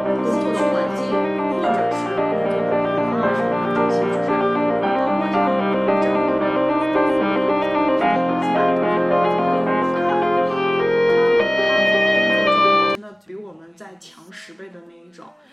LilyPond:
<<
  \new Staff \with { instrumentName = "Ambient pad" } { \time 3/4 \key c \minor \tempo 4 = 112 << { <g' c''>2.~ | <g' c''>2.~ | <g' c''>2. | <g' c''>2.~ |
<g' c''>2. | <aes' c''>2.~ | <aes' c''>2. | <g' c''>2. | } \\ { ees'2. | d2.~ | d2. | ees'2.~ |
ees'2. | f'2.~ | f'2. | d2. | } >> }
  \new Staff \with { instrumentName = "Grand piano" } { \time 3/4 \key c \minor << { d''4 c''4. r8 | f''4 ees''4 d''4 | c''4 bes'4. r8 | g''4 f''4 ees''4 |
d''4 c''4. r8 | f''4 ees''4 d''4 | c''2 r4 | r2. | } \\ { <c, g,>8 ees'8 <g' d''>8 g,8 <g' d''>8 ees'8 | bes,,8 bes,8 <g' d''>8 d'8 g'8 bes,8 | bes,,8 d'8 <g' d''>8 bes,8 <g' d''>8 d'8 | c,8 g,8 <g' d''>8 ees'8 <g' d''>8 g,8 |
c,8 ees'8 <g' d''>8 g,8 <g' d''>8 ees'8 | f,8 c8 <aes' c''>8 f'8 <aes' c''>8 c8 | f,8 f'8 <aes' c''>8 c8 <aes' c''>8 f'8 | \tuplet 3/2 { c,8 g'8 g,8 g'8 d'8 c''8 d'8 g'8 c''8 } | } >> }
  \new Staff \with { instrumentName = "Violin" } { \time 3/4 \key c \minor g16 c'16 d'16 ees'16 d'16 c'16 g16 c'16 d'16 ees'16 d'16 c'16 | g16 bes16 d'16 g'16 d'16 bes16 g16 bes16 d'16 g'16 d'16 bes16 | g16 bes16 d'16 g'16 d'16 bes16 g16 bes16 d'16 g'16 d'16 bes16 | g16 c'16 d'16 ees'16 d'16 c'16 g16 c'16 d'16 ees'16 d'16 c'16 |
g16 c'16 d'16 ees'16 d'16 c'16 g16 c'16 d'16 ees'16 d'16 c'16 | aes16 c'16 f'16 aes'16 f'16 c'16 aes16 c'16 f'16 aes'16 f'16 c'16 | aes16 c'16 f'16 aes'16 f'16 c'16 g'8 bes'4 | ees''2 d''4 | }
  \new Staff \with { instrumentName = "Double bass" } { \clef bass \time 3/4 \key c \minor c,2. | bes,,2.~ | bes,,2. | c,2.~ |
c,2. | f,,2.~ | f,,2. | c,2. | }
>>